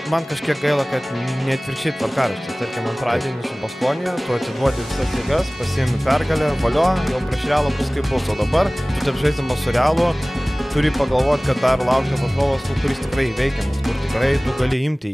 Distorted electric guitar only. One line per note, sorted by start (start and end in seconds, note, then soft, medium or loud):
0.31 0.41 A3 medium
0.43 0.53 E3 medium
0.55 1.02 F#4 medium
1.15 1.26 F#3 medium
1.27 1.38 F#3 loud
1.52 1.87 F#4 medium
1.88 1.99 C#4 medium
2.24 2.34 A3 loud
2.36 2.46 E3 loud
2.48 2.95 F#4 medium
3.09 3.19 F#3 medium
3.20 3.31 F#3 loud
3.45 3.80 F#4 medium
3.81 3.93 C#4 medium
4.18 4.28 F#3 medium
4.30 4.41 C#4 medium
4.42 4.48 F#3 medium
5.02 5.13 F#3 loud
5.14 5.25 F#3 loud
5.39 5.74 F#4 medium
5.75 5.86 C#4 loud
6.11 6.22 A3 loud
6.23 6.33 E3 loud
6.35 6.83 F#4 medium
6.96 7.07 F#3 loud
7.08 7.18 F#3 loud
7.33 7.68 F#4 medium
7.69 7.80 C#4 loud
8.05 8.15 A3 loud
8.17 8.27 E3 loud
8.29 8.76 F#4 medium
8.89 9.00 F#3 loud
9.01 9.12 F#3 loud
9.25 9.61 F#4 medium
9.62 9.73 C#4 loud
9.98 10.08 A3 loud
10.10 10.20 E3 loud
10.22 10.70 F#4 medium
10.83 10.94 F#3 loud
10.95 11.05 F#3 loud
11.19 11.55 F#4 medium
11.56 11.67 C#4 loud
11.92 12.02 A3 loud
12.05 12.14 E3 loud
12.16 12.63 F#4 medium
12.77 12.88 F#3 loud
12.89 12.99 F#3 loud
13.13 13.48 F#4 medium
13.50 13.61 C#4 loud
13.86 13.96 A3 loud
13.98 14.08 E3 loud
14.10 14.57 F#4 medium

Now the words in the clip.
Man kažkiek gaila, kad netvirkščiai tvarkaraštis. Tarkim, antradienį su Baskonija, tu atiduodi visas jėgas, pasiemi pergalę, valio, jau prieš realą bus kaip bus. O dabar tu taip žaisdamas su realu, turi pagalvoti, kad dar laukia varžovas, nu, kuris tikrai įveikiamas, kur tikrai tu gali imti